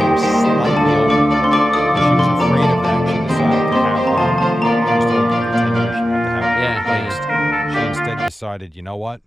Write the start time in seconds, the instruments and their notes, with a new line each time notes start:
Already playing: cello section D#2, double bass section D#2, harp D#3 G3 C4 D#4 C5, bassoon D#3, clarinet G4, oboe D#5, flute C6
0.01 french horn section G3, viola section D#4, xylophone G5
0.20 cello section D#2, double bass section D#2, french horn section G3, viola section D#4, violin section G4 C5, xylophone G5
0.44 harp D3, viola section D#4, violin section G4 C5
0.51 harp A3
0.56 harp F4
0.60 harp D5
0.64 double bass section D2, cello section D2, bassoon F3, viola section F4, violin section A4 D5, clarinet A4, oboe D5, flute D6
0.76 french horn section A3, xylophone A5
0.86 viola section F4, violin section A4 D5
1.09 double bass section D2, cello section D2, french horn section D4, viola section F4, violin section A4 D5, xylophone D6
1.30 viola section F4, violin section A4 D5
1.41 french horn section C4, xylophone C6
1.52 double bass section D2, cello section D2, french horn section D4, viola section F4, violin section A4 D5, xylophone D6
1.73 french horn section D#4, viola section F4, violin section A4 D5, xylophone D#6
1.78 harp F3
1.83 harp A3
1.87 harp F4
1.92 violin section A4 D5, harp D5
1.96 double bass section F1, cello section F2, french horn section D4, viola section F4, xylophone D6
2.16 french horn section C4, viola section F4, violin section A4 D5, xylophone C6
2.40 double bass section F1, cello section F2, french horn section A#3, viola section F4, violin section A4 D5, xylophone A#5
2.60 french horn section A3, viola section F4, violin section A4 D5, xylophone A5
2.83 double bass section F1, cello section F2, french horn section A3, viola section F4, violin section A4 D5, xylophone A5
3.06 viola section F4, violin section A4 D5
3.11 harp D#3
3.15 harp C4
3.20 harp G4
3.25 cello section D#2, harp C5, violin section C5, flute C6
3.29 double bass section D#2, bassoon D#3, viola section C4, clarinet G4, violin section G4, oboe D#5
3.40 french horn section G3, xylophone G5
3.51 viola section C4, violin section G4 C5
3.72 double bass section D#2, cello section D#2, viola section C4, french horn section C4, violin section G4 C5, xylophone C6
3.94 viola section C4, violin section G4 C5
4.00 harp F3
4.04 french horn section A#3, harp C4, xylophone A#5
4.09 harp F4
4.13 double bass section F1, clarinet F4, harp C5, oboe C5
4.18 cello section F2, bassoon F3, french horn section A3, viola section C4, violin section F4 C5, xylophone A5
4.38 french horn section A3, viola section C4, violin section F4, xylophone A5
4.42 harp A#2, violin section C5
4.50 harp D4
4.54 harp F4
4.62 double bass section A#1, cello section A#2, viola section A#3, french horn section A#3, violin section F4 D5, oboe D5, xylophone A#5, flute A#5
4.83 viola section A#3, violin section D5
4.87 violin section F4
5.07 double bass section A#1, cello section A#2, viola section A#3, violin section F4 D5, flute D6
5.29 viola section A#3, violin section F4 D5
5.41 flute G6
5.52 double bass section A#1, cello section A#2, viola section A#3, violin section F4 D5
5.75 viola section A#3, violin section F4 D5, flute F6
5.80 harp A#2
5.84 harp D4, flute G6
5.89 harp F4
5.93 cello section A#2, harp A#4
5.97 double bass section A#1
6.08 oboe F4
6.41 viola section A#3, violin section F4 D5, oboe A#4
6.75 oboe A4
6.85 viola section A#3, violin section F4 D5, oboe A#4
7.07 oboe C5
7.12 harp D3
7.16 harp D4
7.21 harp F4
7.25 cello section D3, harp A#4, oboe A#4
7.30 double bass section D2
7.52 oboe A4
7.74 viola section A#3, violin section F4 D5, oboe G4
7.96 oboe F4
8.18 viola section A#3, oboe F4, violin section F4 D5